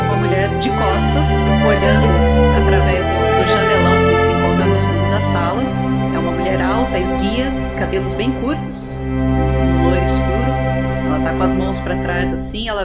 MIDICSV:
0, 0, Header, 1, 6, 480
1, 0, Start_track
1, 0, Key_signature, 0, "major"
1, 0, Tempo, 802139
1, 434, Time_signature, 3, 2, 24, 8
1, 434, Tempo, 746269
1, 1874, Tempo, 797872
1, 2354, Tempo, 860832
1, 2834, Tempo, 943396
1, 3314, Tempo, 1045296
1, 3794, Tempo, 1117318
1, 5714, Tempo, 1065719
1, 6487, End_track
2, 0, Start_track
2, 0, Title_t, "Violin section"
2, 0, Program_c, 0, 48
2, 0, Note_on_c, 0, 79, 35
2, 411, Note_off_c, 0, 79, 0
2, 435, Note_on_c, 0, 83, 42
2, 1850, Note_off_c, 0, 83, 0
2, 1875, Note_on_c, 0, 79, 51
2, 2331, Note_off_c, 0, 79, 0
2, 2356, Note_on_c, 0, 81, 42
2, 2833, Note_on_c, 0, 83, 39
2, 2835, Note_off_c, 0, 81, 0
2, 3314, Note_off_c, 0, 83, 0
2, 3318, Note_on_c, 0, 79, 31
2, 4620, Note_off_c, 0, 79, 0
2, 4756, Note_on_c, 0, 79, 35
2, 6218, Note_off_c, 0, 79, 0
2, 6487, End_track
3, 0, Start_track
3, 0, Title_t, "Violin section"
3, 0, Program_c, 1, 48
3, 0, Note_on_c, 1, 72, 43
3, 0, Note_on_c, 1, 79, 39
3, 414, Note_off_c, 1, 72, 0
3, 437, Note_on_c, 1, 77, 46
3, 1850, Note_off_c, 1, 77, 0
3, 1853, Note_off_c, 1, 79, 0
3, 1875, Note_on_c, 1, 76, 53
3, 1876, Note_on_c, 1, 79, 54
3, 2331, Note_off_c, 1, 76, 0
3, 2332, Note_off_c, 1, 79, 0
3, 2353, Note_on_c, 1, 77, 51
3, 2354, Note_on_c, 1, 74, 43
3, 2824, Note_off_c, 1, 77, 0
3, 2825, Note_off_c, 1, 74, 0
3, 2831, Note_on_c, 1, 74, 35
3, 2831, Note_on_c, 1, 77, 37
3, 3304, Note_off_c, 1, 74, 0
3, 3304, Note_off_c, 1, 77, 0
3, 3313, Note_on_c, 1, 72, 36
3, 3316, Note_on_c, 1, 76, 35
3, 4634, Note_off_c, 1, 72, 0
3, 4636, Note_off_c, 1, 76, 0
3, 4757, Note_on_c, 1, 72, 40
3, 4759, Note_on_c, 1, 76, 40
3, 6219, Note_off_c, 1, 72, 0
3, 6220, Note_off_c, 1, 76, 0
3, 6487, End_track
4, 0, Start_track
4, 0, Title_t, "Viola section"
4, 0, Program_c, 2, 48
4, 0, Note_on_c, 2, 69, 58
4, 76, Note_off_c, 2, 69, 0
4, 77, Note_on_c, 2, 65, 51
4, 194, Note_on_c, 2, 67, 53
4, 197, Note_off_c, 2, 65, 0
4, 431, Note_on_c, 2, 69, 62
4, 433, Note_off_c, 2, 67, 0
4, 554, Note_off_c, 2, 69, 0
4, 564, Note_on_c, 2, 65, 55
4, 682, Note_off_c, 2, 65, 0
4, 683, Note_on_c, 2, 67, 53
4, 914, Note_off_c, 2, 67, 0
4, 917, Note_on_c, 2, 74, 61
4, 1152, Note_off_c, 2, 74, 0
4, 1156, Note_on_c, 2, 72, 70
4, 1272, Note_off_c, 2, 72, 0
4, 1278, Note_on_c, 2, 69, 62
4, 1388, Note_on_c, 2, 71, 65
4, 1392, Note_off_c, 2, 69, 0
4, 1623, Note_off_c, 2, 71, 0
4, 1629, Note_on_c, 2, 67, 67
4, 1875, Note_off_c, 2, 67, 0
4, 1875, Note_on_c, 2, 69, 81
4, 2835, Note_off_c, 2, 69, 0
4, 2836, Note_on_c, 2, 67, 53
4, 3066, Note_on_c, 2, 62, 37
4, 3067, Note_off_c, 2, 67, 0
4, 3313, Note_on_c, 2, 60, 35
4, 3315, Note_off_c, 2, 62, 0
4, 4494, Note_off_c, 2, 60, 0
4, 4750, Note_on_c, 2, 60, 41
4, 6211, Note_off_c, 2, 60, 0
4, 6487, End_track
5, 0, Start_track
5, 0, Title_t, "Cello section"
5, 0, Program_c, 3, 48
5, 0, Note_on_c, 3, 40, 39
5, 412, Note_off_c, 3, 40, 0
5, 438, Note_on_c, 3, 38, 47
5, 1851, Note_off_c, 3, 38, 0
5, 1879, Note_on_c, 3, 40, 47
5, 2333, Note_off_c, 3, 40, 0
5, 2359, Note_on_c, 3, 41, 48
5, 2827, Note_off_c, 3, 41, 0
5, 2839, Note_on_c, 3, 43, 38
5, 3317, Note_off_c, 3, 43, 0
5, 3320, Note_on_c, 3, 48, 31
5, 4621, Note_off_c, 3, 48, 0
5, 4756, Note_on_c, 3, 48, 38
5, 6217, Note_off_c, 3, 48, 0
5, 6487, End_track
6, 0, Start_track
6, 0, Title_t, "Double bass section"
6, 0, Program_c, 4, 48
6, 0, Note_on_c, 4, 28, 39
6, 413, Note_off_c, 4, 28, 0
6, 434, Note_on_c, 4, 38, 43
6, 1849, Note_off_c, 4, 38, 0
6, 1877, Note_on_c, 4, 28, 46
6, 2332, Note_off_c, 4, 28, 0
6, 2352, Note_on_c, 4, 29, 41
6, 2824, Note_off_c, 4, 29, 0
6, 2833, Note_on_c, 4, 31, 40
6, 3315, Note_off_c, 4, 31, 0
6, 3315, Note_on_c, 4, 36, 30
6, 4618, Note_off_c, 4, 36, 0
6, 4754, Note_on_c, 4, 36, 34
6, 6216, Note_off_c, 4, 36, 0
6, 6487, End_track
0, 0, End_of_file